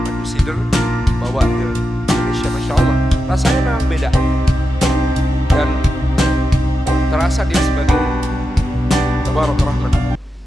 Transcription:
Already playing: A#1 A#2 A#3 D4 F4 A#4
0.05 ride
0.39 kick, ride
0.56 A#1
0.73 A#1 A#3 D4 F4 A#4, snare, clap, ride
1.07 A#1, kick, ride
1.24 snare
1.40 A#1 A#3 D4 F4 A#4, kick, ride
1.75 A#1, ride
2.08 A#1 A#3 D4 F4 G4, snare, clap, ride
2.43 A#1, open hi-hat, ride
2.77 C2 C3 C4 D#4 G4 C5, kick, hi-hat pedal, ride
3.11 kick, ride
3.30 C2
3.45 C2 C4 D#4 G4 D5, snare, clap, ride
3.80 C2, ride
3.96 snare
4.13 C2 C4 D#4 G4 C5, kick, ride
4.47 C2, kick, ride
4.81 C2 C4 D4 G4 C5, snare, clap, ride
4.89 D#4
5.16 C2, ride
5.50 C2 C3 C4 D#4 G4 C5, kick, ride
5.84 kick, ride
6.02 C2
6.18 C2 C4 D#4 G4 C5, snare, clap, ride
6.52 C2, kick, ride
6.86 C2 C4 D#4 G4 C5, ride
7.20 C2, ride
7.54 C2 C4 D#4 G4 D5, snare, clap, ride
7.87 B1 B2 G3 B3 D4 G4 B4, kick, ride
8.23 ride
8.57 kick, ride
8.74 B1
8.91 B1 B3 D4 G4 D5, snare, clap, ride
9.25 B1, ride
9.42 snare
9.59 B1, kick, ride
9.93 B1 D5 F5, kick, ride
10.11 G5

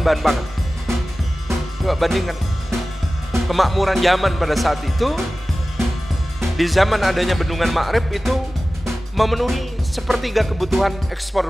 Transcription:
Already playing: C2
0.14 muted upright bass stroke, snare, ride
0.27 B1, snare, ride
0.45 muted upright bass stroke, ride
0.58 A1, kick, ride
0.75 muted upright bass stroke, snare, ride
0.88 B1, kick, snare, ride
1.07 snare, ride
1.19 C2, kick, ride
1.38 ride
1.49 D2, snare, ride
1.69 ride
1.80 E2, kick, ride
1.98 muted upright bass stroke, snare, ride
2.10 F2, snare, ride
2.29 muted upright bass stroke, ride
2.41 G2, kick, ride
2.60 muted upright bass stroke, snare, ride
2.72 A2, snare, ride
2.90 muted upright bass stroke, ride
3.02 B2, kick, ride
3.22 snare, ride
3.33 E2, kick, snare, ride
3.52 snare, ride
3.64 G2, kick, ride
3.83 muted upright bass stroke, snare, ride
3.95 snare, ride
4.13 muted upright bass stroke, ride
4.26 E2, kick, ride
4.44 muted upright bass stroke, snare, ride
4.56 D2, snare, ride
4.75 snare, ride
4.87 C2, kick, ride
5.06 muted upright bass stroke, snare, ride
5.17 G1, snare, ride
5.36 muted upright bass stroke, ride
5.49 A1, kick, snare, ride
5.67 muted upright bass stroke, ride
5.79 B1, kick, snare, ride
5.98 muted upright bass stroke, ride
6.10 C2, kick, ride
6.29 muted upright bass stroke, ride
6.41 E2, snare, ride
6.60 muted upright bass stroke, ride
6.72 G2, kick, snare, ride
6.90 muted upright bass stroke, snare, ride
7.03 B2, snare, ride
7.21 muted upright bass stroke, snare
7.29 C2, floor tom
7.33 kick, crash
7.52 muted upright bass stroke, snare, closed hi-hat
7.64 C2, snare, closed hi-hat
7.82 muted upright bass stroke, closed hi-hat
7.94 D2, kick, snare, closed hi-hat
8.12 muted upright bass stroke, snare, closed hi-hat
8.25 E2, kick, snare, closed hi-hat
8.43 muted upright bass stroke, snare, closed hi-hat
8.55 F2, kick, closed hi-hat
8.74 snare, closed hi-hat
8.86 snare, closed hi-hat
9.05 muted upright bass stroke, closed hi-hat
9.17 E2, kick, closed hi-hat
9.36 muted upright bass stroke, snare, closed hi-hat
9.48 D2, snare, closed hi-hat
9.67 closed hi-hat
9.79 C2, kick, closed hi-hat
9.97 snare, closed hi-hat
10.10 snare, closed hi-hat
10.28 muted upright bass stroke, closed hi-hat
10.40 G1, kick, snare, closed hi-hat
10.60 closed hi-hat
10.71 kick, snare, closed hi-hat
10.89 muted upright bass stroke, closed hi-hat
11.02 C2, kick, closed hi-hat

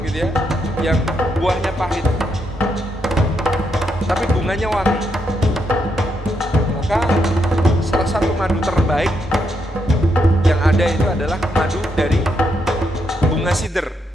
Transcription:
0.07 high conga, shekere
0.22 djembe tone, low conga, djembe bass
0.35 bombo rim, cowbell, low conga, djembe bass, shekere
0.49 bombo rim, djembe slap, low conga, djembe bass, shekere
0.63 bombo rim, djembe slap, high conga, shekere
0.77 cowbell, djembe slap, high conga, djembe tone
0.91 bombo low, djembe slap, low conga, djembe bass, shekere
1.07 djembe slap, high conga
1.19 bombo rim, cowbell, djembe tone
1.36 djembe tone
1.49 cowbell, djembe slap, shekere
1.64 djembe slap
1.77 djembe tone, shekere
1.91 bombo rim, djembe tone, shekere
2.04 bombo low, cowbell, djembe slap, low conga, djembe bass
2.19 djembe slap, high conga, djembe tone
2.33 bombo rim, shekere
2.61 bombo rim, cowbell, djembe slap, djembe tone, high conga, shekere
2.76 bombo rim, shekere
3.04 cowbell, djembe slap, high conga, djembe tone, shekere
3.11 djembe slap
3.17 bombo low, djembe slap, low conga, shekere
3.18 djembe slap, djembe bass
3.31 djembe slap, high conga
3.39 djembe slap
3.46 bombo rim, cowbell, djembe slap
3.53 djembe slap
3.59 high conga
3.73 cowbell, djembe slap, shekere
3.82 djembe slap
3.88 djembe slap
4.01 high conga, shekere
4.09 djembe slap
4.16 bombo rim, djembe slap, shekere
4.23 djembe slap
4.29 bombo low, cowbell, djembe slap, low conga, djembe bass
4.44 high conga, djembe tone
4.58 bombo rim, shekere
4.72 djembe slap
4.86 bombo rim, cowbell, djembe slap, djembe tone, high conga, shekere
5.01 bombo rim, shekere
5.14 djembe slap
5.27 cowbell, high conga, djembe tone, shekere
5.42 bombo low, djembe slap, djembe bass, low conga, shekere
5.56 djembe slap, high conga
5.58 djembe slap
5.70 bombo rim, cowbell, djembe tone
5.85 high conga
5.98 cowbell, djembe slap, shekere
6.26 high conga, djembe tone, shekere
6.40 bombo rim, shekere
6.53 bombo low, cowbell, djembe slap, djembe bass, low conga
6.69 djembe tone, high conga
6.82 bombo rim, shekere
6.95 djembe tone
7.02 djembe slap
7.09 bombo rim, cowbell, djembe slap, djembe tone, high conga, shekere
7.16 djembe tone
7.24 bombo rim, djembe slap, shekere
7.31 djembe tone
7.37 djembe tone
7.44 djembe slap
7.51 cowbell, djembe tone, high conga, shekere
7.58 djembe tone
7.65 bombo low, djembe slap, djembe tone, high conga, low conga, djembe bass, shekere
7.93 bombo rim, cowbell, djembe slap, djembe tone
8.08 djembe slap, high conga, shekere
8.21 cowbell, djembe slap, high conga, djembe tone, shekere
8.36 djembe slap, shekere
8.50 djembe tone, high conga
8.63 bombo rim, high conga, shekere
8.77 bombo low, cowbell, djembe slap, high conga, djembe tone, low conga, djembe bass, shekere
8.92 high conga, djembe tone
9.05 djembe slap, high conga, shekere
9.20 djembe slap, high conga, shekere
9.31 bombo rim, cowbell, djembe slap, high conga, djembe tone, shekere
9.47 bombo rim, high conga, shekere
9.60 bombo rim, djembe slap, shekere
9.75 cowbell, high conga, djembe tone
9.88 bombo low, djembe slap, low conga, djembe bass, shekere
10.03 djembe slap, high conga, djembe bass
10.16 bombo rim, cowbell, djembe tone
10.24 djembe bass
10.31 high conga
10.45 cowbell, djembe slap, djembe bass, shekere
10.66 djembe bass
10.73 high conga, djembe tone, shekere
10.86 bombo rim, shekere
10.99 bombo low, cowbell, djembe slap, low conga, djembe bass
11.15 high conga, djembe tone
11.28 bombo rim, shekere
11.43 djembe slap
11.56 bombo rim, cowbell, djembe slap, djembe tone, high conga, shekere
11.70 bombo rim, shekere
11.84 djembe slap
11.98 cowbell, djembe tone, high conga, shekere
12.11 bombo low, djembe slap, low conga, djembe bass, shekere
12.26 djembe slap
12.39 bombo rim, cowbell, djembe tone
12.53 high conga
12.67 cowbell, djembe slap, shekere
12.82 djembe tone
12.95 djembe tone, shekere
13.09 bombo rim, shekere
13.22 bombo low, cowbell, djembe slap, djembe bass, low conga
13.37 high conga, djembe tone
13.50 bombo rim, djembe slap, shekere

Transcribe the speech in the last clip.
gitu ya yang buahnya pahit tapi bunganya wangi maka salah satu madu terbaik yang ada itu adalah madu dari bunga sider